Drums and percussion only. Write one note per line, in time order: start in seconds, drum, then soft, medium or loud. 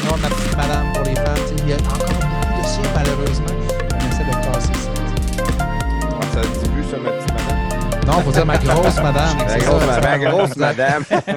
0.03 snare medium
0.10 kick loud
0.10 snare loud
0.10 closed hi-hat medium
0.17 snare medium
0.24 snare loud
0.31 snare medium
0.31 open hi-hat medium
0.38 snare loud
0.45 snare medium
0.52 kick loud
0.52 closed hi-hat medium
0.63 finger snap medium
0.63 snare loud
0.73 kick medium
0.73 closed hi-hat medium
0.95 closed hi-hat medium
1.05 closed hi-hat soft
1.16 closed hi-hat medium
1.26 kick loud
1.37 finger snap loud
1.37 snare loud
1.37 closed hi-hat medium
1.58 closed hi-hat medium
1.79 kick loud
1.79 closed hi-hat soft
1.84 closed hi-hat medium
1.90 closed hi-hat medium
1.95 closed hi-hat medium
2.00 closed hi-hat medium
2.07 kick medium
2.07 cross-stick loud
2.07 snare medium
2.07 closed hi-hat medium
2.14 closed hi-hat medium
2.21 closed hi-hat medium
2.42 kick medium
2.42 closed hi-hat medium
2.63 closed hi-hat medium
2.85 finger snap medium
2.85 snare medium
2.85 closed hi-hat medium
2.95 kick medium
3.06 finger snap loud
3.06 snare loud
3.06 closed hi-hat medium
3.27 kick medium
3.27 snare medium
3.27 closed hi-hat medium
3.48 closed hi-hat medium
3.69 closed hi-hat medium
3.80 cross-stick loud
3.90 kick loud
3.90 closed hi-hat medium
4.01 finger snap medium
4.01 snare medium
4.11 kick medium
4.11 closed hi-hat medium
4.33 closed hi-hat medium
4.43 closed hi-hat soft
4.54 closed hi-hat medium
4.64 kick loud
4.75 finger snap loud
4.75 snare loud
4.75 closed hi-hat medium
4.96 closed hi-hat medium
5.17 kick loud
5.17 closed hi-hat soft
5.22 closed hi-hat medium
5.28 closed hi-hat medium
5.33 closed hi-hat medium
5.38 closed hi-hat medium
5.45 kick medium
5.45 cross-stick loud
5.45 snare medium
5.45 closed hi-hat medium
5.52 closed hi-hat medium
5.59 closed hi-hat medium
5.80 kick medium
5.80 closed hi-hat medium
6.01 closed hi-hat medium
6.23 finger snap medium
6.23 snare medium
6.23 closed hi-hat medium
6.33 kick loud
6.44 finger snap medium
6.44 snare loud
6.44 closed hi-hat medium
6.54 closed hi-hat medium
6.65 kick medium
6.65 closed hi-hat medium
7.28 kick loud
7.28 closed hi-hat medium
7.39 finger snap medium
7.39 snare loud
7.50 kick medium
7.50 closed hi-hat medium
7.71 closed hi-hat medium
7.81 closed hi-hat soft
7.92 closed hi-hat medium
8.02 kick medium
8.13 finger snap loud
8.13 snare loud
8.13 closed hi-hat medium
8.34 closed hi-hat medium
8.55 kick loud
8.55 closed hi-hat soft
8.60 closed hi-hat medium
8.66 closed hi-hat medium
8.71 closed hi-hat medium
8.76 closed hi-hat medium
8.83 kick medium
8.83 cross-stick loud
8.83 snare medium
8.83 closed hi-hat medium
8.90 closed hi-hat medium
8.97 closed hi-hat medium
9.19 kick medium
9.19 closed hi-hat medium
9.40 closed hi-hat medium
9.61 finger snap medium
9.61 snare medium
9.61 closed hi-hat medium
9.71 kick loud
9.82 finger snap loud
9.82 snare loud
9.82 closed hi-hat medium
10.03 kick medium
10.03 snare medium
10.03 closed hi-hat medium